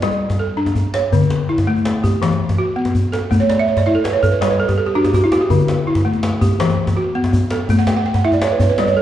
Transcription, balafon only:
Already playing: D5
0.03 G3
0.39 A4
0.57 D4
0.94 C#5
1.13 D3
1.49 E4
1.67 A3
2.04 G4
2.22 E3
2.58 F#4
2.76 B3
3.12 A4
3.31 A3
3.40 C#5
3.49 D5
3.59 E5
3.68 C#5
3.78 D5
3.86 E4 E5
3.95 A4
4.04 B4
4.13 C#5
4.23 A4
4.32 B4
4.41 G3 C#5
4.51 B4
4.60 A4
4.68 G4
4.78 A4
4.86 G4
4.95 D4 F#4
5.05 G4
5.15 F#4
5.24 E4
5.32 F#4
5.41 G4
5.50 D3
5.87 E4
6.05 A3
6.41 G4
6.60 E3
6.97 F#4
7.15 B3
7.51 A4
7.70 A3
7.79 F#5
7.88 G5
7.96 F#5
8.06 G5
8.16 F#5
8.25 E4 E5
8.33 D5
8.43 C#5
8.52 B4
8.61 C#5
8.70 B4
8.79 G3 D5
8.88 C#5
8.97 A4

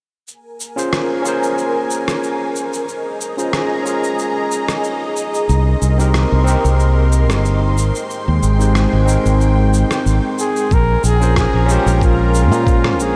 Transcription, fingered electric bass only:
5.49 C2
5.82 C2
6.32 C2
6.65 C2
7.30 G1
7.78 G#1
8.28 D#2
8.43 G#1
8.93 G#1
9.25 G#1
10.06 G#1
10.71 A#1
11.04 A#1
11.54 A#1
11.86 A#1
12.52 A#2
12.99 A#1

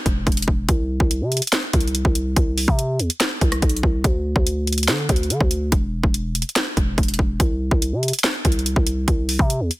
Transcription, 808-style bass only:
0.06 E1
0.27 E1
0.48 E1
0.69 C2
1.00 C2
1.21 C3
1.74 C2
2.05 C2
2.36 C2
2.68 C3
3.00 E2
3.41 C2
3.62 B1
3.83 C2
4.04 D2
4.36 D2
4.88 D3
5.09 D2
5.30 D3
5.41 D2
5.72 E1
6.03 E1
6.77 E1
6.98 E1
7.19 E1
7.40 C2
7.71 C2
7.92 C3
8.45 C2
8.76 C2
9.08 C2
9.39 C3
9.60 E2

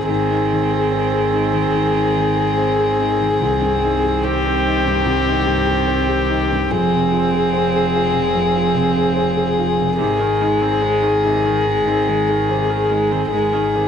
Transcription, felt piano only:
Already playing: G#2 D#3 D#4 G#4 C5
0.08 G#2
0.31 D#4
0.53 D#3
0.73 G#4
0.92 C5
1.13 G#4
1.33 D#4
1.53 D#3
1.74 G#2
1.95 D#4
2.16 D#3
2.36 G#4
2.58 C5
2.78 G#4
2.99 D#4
3.20 D#3
3.41 C2
3.61 G2
3.83 D#4
4.04 G4
4.24 C5
4.45 G4
4.67 D#4
4.86 G2
5.05 C2
5.27 D#4
5.46 G2
5.67 G4
5.88 C5
6.09 G4
6.30 D#4
6.51 G2
6.71 F2
6.93 C3
7.12 F4
7.34 G#4
7.53 C5
7.75 G#4
7.95 F4
8.14 C3
8.35 F2
8.56 F4
8.74 C3
8.96 G#4
9.16 C5
9.37 G#4
9.59 F4
9.79 C3
9.99 G#2
10.21 D#3
10.41 D#4
10.62 G#4
10.82 C5
11.02 G#4
11.24 D#4
11.45 D#3
11.65 G#2
11.87 D#4
12.08 D#3
12.29 G#4
12.51 C5
12.71 G#4
12.91 D#4
13.12 D#3
13.32 G#2
13.55 D#4
13.75 D#3

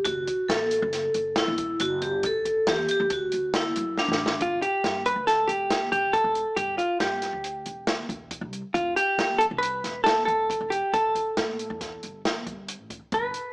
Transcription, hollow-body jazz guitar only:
4.42 F4
4.62 G4
5.06 B4
5.27 A4
5.48 G4
5.92 G4
6.13 A4
6.56 G4
6.78 F4
7.01 G4
8.74 F4
8.96 G4
9.38 A4
9.58 B4
10.04 A4
10.25 A4
10.70 G4
10.94 A4
13.14 B4

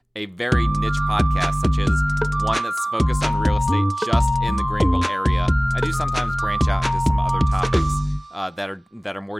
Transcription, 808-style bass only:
0.52 G1
1.19 G1
1.65 G1
1.87 G1
3.00 G1
3.45 F1
3.68 G2
4.13 F1
4.47 C2
4.64 F1
4.80 F2
5.26 F1
5.48 F1
6.61 F1
7.06 F1
7.41 F1
7.74 G1

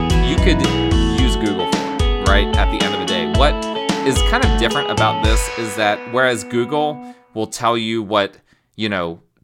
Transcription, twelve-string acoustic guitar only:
Already playing: F#3 B3 E4
0.11 E3 F#3 B3 E4
0.65 E3 F#3 B3 E4

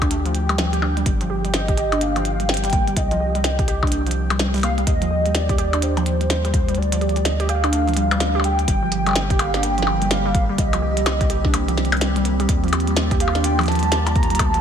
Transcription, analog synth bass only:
Already playing: D2
1.06 G1
2.97 C2
4.87 D#2
6.77 D2
8.68 G1
10.58 C2
12.49 D#2
14.39 D2

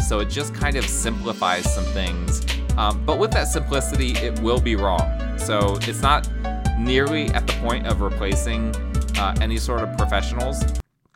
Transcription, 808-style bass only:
0.00 A1
0.30 A2
0.61 A1
1.65 B1
2.28 B1
2.69 B1
3.11 B2
3.32 B1
3.95 B1
4.57 B1
4.99 A1
5.40 A2
5.61 A2
6.03 A1
6.65 A1
6.97 A2
7.28 A1
7.90 A1
8.32 B1
8.95 B1
9.36 B1
9.78 B2
9.99 B1
10.61 B1

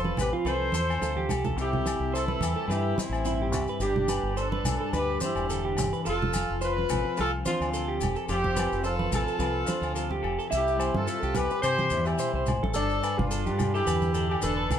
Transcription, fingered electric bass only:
Already playing: F1
0.18 A1
0.45 C2
0.72 E2
1.02 D2
1.29 C2
1.56 C2
2.00 C2
2.40 E2
2.68 G2
3.09 A1
3.52 C2
3.80 G1
4.23 G1
4.63 B1
4.93 D2
5.35 E1
5.78 G1
6.07 F1
6.50 F1
6.90 A1
7.19 C2
7.60 D2
8.01 F1
8.29 F1
8.72 F1
9.11 A1
9.39 C2
9.81 D2
10.23 F1
10.52 C2
10.94 G2
11.23 C2
11.63 C3
11.91 E2
12.33 C2
12.63 A1
12.74 G1
13.18 G1
13.46 G2
13.87 E2
14.42 E1
14.70 C2

